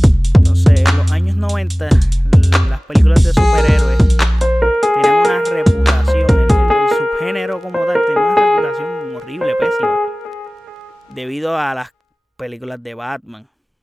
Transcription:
<<
  \new Staff \with { instrumentName = "Grand piano" } { \time 4/4 \key bes \minor \tempo 4 = 144 r1 | r1 | aes'8 bes'4. r8 c''8 bes'8 aes'8 | aes'8 bes'4. r8 c''8 bes'8 aes'8 |
aes'8 bes'4. r8 c''8 bes'8 aes'8 | aes'8 bes'4. r8 c''8 bes'8 aes'8 | r1 | r1 | }
  \new Staff \with { instrumentName = "808-style bass" } { \clef bass \time 4/4 \key bes \minor f,,8. f,8. f,2~ f,8~ | f,8 f,,4 f,8. aes,,16 r8 c,8 f,,8 | bes,,8. bes,,8. bes,,4.~ bes,,16 r8. | r4. des,4. bes,,8 bes,,8 |
r1 | r1 | r1 | r1 | }
  \new DrumStaff \with { instrumentName = "Drums" } \drummode { \time 4/4 <hh bd>8 hh16 bd16 hh8 <hh bd>16 hh16 <hc hh>8 hh8 r8 hh8 | hh8 <hh bd>16 hh16 hh8 <hh bd>16 hh16 <hc hh>4 <hh bd>8 <hho bd>8 | <cymc hh bd>8 hh16 bd16 hh8 <hh bd>16 hh16 <hc hh>8 hh8 r8 hh8 | hh8 hh8 hh8 <hh bd>8 <hc hh>4 <hh bd>8 <hh bd>8 |
r4 r4 r4 r4 | r4 r4 r4 r4 | r4 r4 r4 r4 | r4 r4 r4 r4 | }
>>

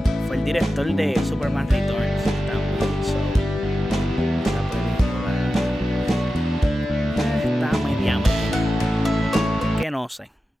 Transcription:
<<
  \new Staff \with { instrumentName = "Mandolin" } { \time 3/4 \key a \mixolydian \tempo 4 = 110 r2. | r2. | r2. | r2. |
r2. | e''8 fis''4 e''8 cis''8 cis''8 | }
  \new Staff \with { instrumentName = "Tonewheel organ" } { \time 3/4 \key a \mixolydian r2. | r2. | r2. | r2. |
r2. | <cis' e' a'>2. | }
  \new Staff \with { instrumentName = "Overdriven electric guitar" } { \time 3/4 \key a \mixolydian r2. | g8 a8 d'8 a8 g'8 d'8 | g8 b8 e'8 b8 g'8 e'8 | b,8 b8 d'8 b8 fis'8 d'8 |
d8 a8 d'8 a8 e'8 d'8 | <a, a cis' e' a'>16 <cis' e' a'>8 <cis' e' a'>16 <a, a cis' e' a'>8 <a cis' e' a'>16 <cis' e' a'>8 <cis' e' a'>16 <a cis' e' a'>16 <cis' e' a'>16 | }
  \new Staff \with { instrumentName = "Twelve-string acoustic guitar" } { \time 3/4 \key a \mixolydian <a, e b cis' e'>4 <e b cis' e'>8 <b cis' e'>8 <e b cis' e'>8 <b cis' e'>8 | <g a d' g'>4 <g a d' g'>8 <a d' g'>8 <g a d' g'>8 <a d' g'>8 | <g b e' g'>4 <g b e' g'>8 <b e' g'>8 <g b e' g'>8 <b e' g'>8 | <b, fis b d' fis'>4 <fis b d' fis'>4 <fis b d' fis'>4 |
<d a d' e'>4 <d a d' e'>4 <d a d' e'>8 <a d' e'>8 | <a, e a cis' e'>4 <e a cis' e'>8 <a cis' e'>8 <e a cis' e'>8 <a cis' e'>8 | }
  \new Staff \with { instrumentName = "Fingered electric bass" } { \clef bass \time 3/4 \key a \mixolydian a,,8 a,,8 a,,8 g,8 a,,8 a,,8 | g,,8 g,,8 g,,8 g,,8 g,,8 g,,8 | g,,8 g,,8 g,,8 e,8 g,,8 ais,,8 | b,,8 b,,8 b,,8 b,,8 b,,8 e,8 |
d,8 d,8 d,8 b,8 d,8 g,8 | a,,8 a,,8 a,,4 a,,8 a,,8 | }
  \new DrumStaff \with { instrumentName = "Drums" } \drummode { \time 3/4 <bd cymr>4 <cymr sn>4 <cymr sn>8 cymr8 | <bd cymr>4 <cymr sn>4 <cymr sn>8 cymr8 | <bd cymr>4 <cymr sn>4 <cymr sn>8 cymr8 | <bd cymr>4 <cymr sn>4 <cymr sn>8 cymr8 |
<bd cymr>4 <cymr sn>4 \tuplet 3/2 { sn8 toml8 tomfh8 } | <cymc bd>8 cymr8 cymr4 <cymr sn>4 | }
>>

